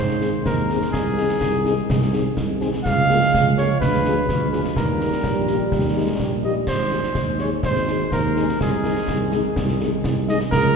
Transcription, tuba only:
Already playing: G#2
0.46 D#2
0.93 C2
1.42 C2
1.90 C2
2.38 C2
2.86 C#2
3.33 C#2
3.82 D2
4.29 D2
4.77 D#2
5.25 A#1
5.72 D#2
6.20 A#1
6.69 G#1
7.16 D#2
7.64 G#1
8.12 D#2
8.61 C2
9.09 C2
9.58 C2
10.05 C2
10.53 C#2

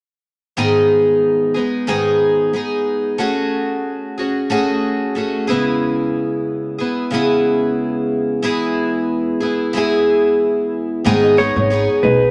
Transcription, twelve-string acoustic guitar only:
0.57 G#2 D#3 G#3 B3 D#4 G#4
1.54 G#3 B3 D#4 G#4
1.87 G#2 D#3 G#3 B3 D#4 G#4
2.53 G#3 B3 D#4 G#4
3.18 A3 C#4 F#4 G#4
4.18 C#4 F#4 G#4
4.50 A3 C#4 F#4 G#4
5.15 A3 C#4 F#4 G#4
5.47 G#3 B3 E4 G#4
5.52 C#3
6.78 B3 E4 G#4
7.11 C#3 G#3 B3 E4
7.15 G#4
8.42 E3 G#3 B3 E4 G#4
9.41 B3 E4 G#4
9.73 E3 G#3 B3 E4
9.78 G#4
11.05 G#2 D#3 G#3 B3 D#4 G#4
11.37 G#3 B3 D#4 G#4
11.70 G#3 B3 D#4 G#4

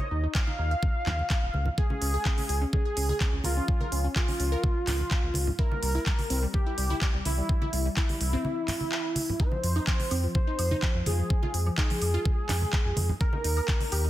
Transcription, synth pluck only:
0.11 D#4
0.23 D#4
0.35 D#5
0.47 D#4
0.59 D#4
0.71 F5
1.78 G#4
1.90 C#4
2.02 C#4
2.14 G#4
2.25 C#4
2.38 C#4
2.49 G#4
2.62 C#4
2.73 C#4
2.85 G#4
2.97 C#4
3.09 G#4
3.21 C#4
3.33 C#4
3.44 A#4
3.57 C#4
3.68 C#4
3.81 A#4
3.92 C#4
4.04 C#4
4.16 G#4
4.28 C#4
4.40 C#4
4.52 A#4
5.59 E4
5.71 G3
5.83 G3
5.95 E4
6.06 G3
6.19 G3
6.30 C4
6.43 G3
6.54 G3
6.66 E4
6.78 G3
6.90 E4
7.02 G3
7.14 G3
7.26 E4
7.38 G3
7.49 G3
7.62 E4
7.73 G3
7.85 G3
7.97 E4
8.09 G3
8.21 G3
8.33 C4
9.40 D#4
9.52 F3
9.64 F3
9.76 D#4
9.87 F3
10.00 F3
10.11 C4
10.23 F3
10.35 F3
10.47 D#4
10.59 F3
10.71 D#4
10.83 F3
10.95 F3
11.06 F4
11.19 F3
11.30 F3
11.43 F4
11.54 F3
11.66 F3
11.78 D#4
11.90 F3
12.02 F3
12.14 F4
13.21 A#4
13.33 D#4
13.44 D#4
13.57 A#4
13.68 D#4
13.81 D#4
13.92 G4
14.04 D#4

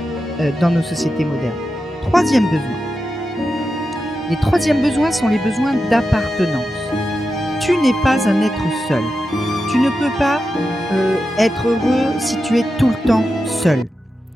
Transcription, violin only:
Already playing: A#4
0.17 C#5
0.56 D#5
0.96 A#4
2.16 A#5
2.56 G#5
2.96 F#5
3.36 A#5
3.96 G#5
4.15 G5
4.55 D#5
4.94 F#5
5.34 G#5
5.73 D#5
6.92 G#5
7.32 G5
7.71 C6
8.11 G#5
8.53 A#5
8.91 C6
9.31 D6
9.73 A#5
10.14 G5
10.55 G#5
11.80 G5
12.21 F5
12.62 D#5
13.03 E5
13.47 B4

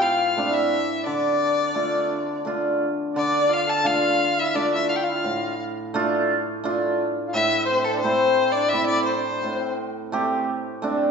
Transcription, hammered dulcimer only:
Already playing: A2
0.37 A3 C4 D4
1.06 D3
1.74 A3 D4 F4
2.45 A3 D4 F4
3.16 D3
3.85 A3 D4 F4
4.54 A3 D4 F4
5.24 A2
5.94 A3 D4 F4
6.64 A3 D4 F4
7.34 A2
8.04 A3 C4 E4
8.73 A3 C4 E4
9.43 A2
10.12 A3 C4 G4
10.82 A3 C4 D4

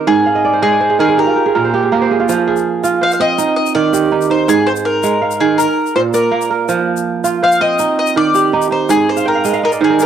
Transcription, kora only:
Already playing: D#3 C4 D#4 F4 G4 A#4
0.07 G#2
0.26 F5
0.35 D#5
0.45 D5
0.53 C5
0.62 G#3 D#5
0.71 D5
0.81 C5
0.90 G#4
0.99 D#3 A#4
1.09 G#4
1.17 G4
1.27 F4
1.36 G4
1.46 G#4
1.55 A#2 A#4
1.64 C5
1.74 G4
1.83 G#4
1.92 A#3 A#4
2.02 C5
2.11 G#4
2.20 F4
2.29 F3
2.47 G#4
2.84 F4
3.01 C5
3.20 C4
3.38 D#4
3.75 D#3
3.93 G4
4.12 D#4
4.30 D#4
4.48 G#2
4.66 C5
5.04 G#3
5.22 F5
5.41 D#3
5.59 A#4
5.96 A#2
6.14 D5
6.31 A#3
6.50 A#4
6.69 F3
7.24 F4
7.43 C5
7.61 C4
7.79 D#4
8.16 D#3
8.35 G4
8.53 D#4
8.71 D#4
8.89 G#2
9.16 F5
9.25 G5
9.35 F5
9.44 G#3 D#5
9.53 F5
9.63 D#5
9.72 D5
9.81 D#3 C5
9.90 A#4
10.00 G#4

